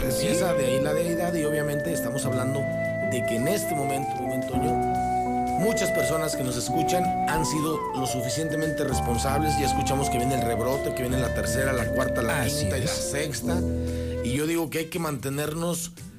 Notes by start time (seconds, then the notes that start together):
Already playing: A1 A2 C5
0.26 E3
0.66 G3
1.06 E4 D5
1.45 A4
1.85 C4
2.23 A2 E5
2.63 E3
3.03 G3
3.42 E4
3.70 F5
3.80 A4
3.97 G5
4.18 C4
4.26 E5
4.52 B1 B2 F#5
4.91 F#3
5.26 B3
5.59 A4 E5
5.97 D5
6.33 D4
6.67 B2 F#5
7.03 F#3
7.30 A5
7.38 B3
7.44 B5
7.56 C6
7.66 D6
7.73 A4 C6
7.81 B5
7.89 A5
7.97 F#5
8.07 D5 F5
8.19 E5
8.31 D5
8.51 D4
8.91 D2 G5
9.29 A2
9.65 C4
10.01 A4 F5
10.37 D5
10.56 E5
10.73 F4
11.09 D2 D5
11.47 A2
11.86 C4
12.25 A4
12.64 D5
12.85 C5
13.04 F4
13.42 E2 B3 E4 A4
13.46 E1 B4 D5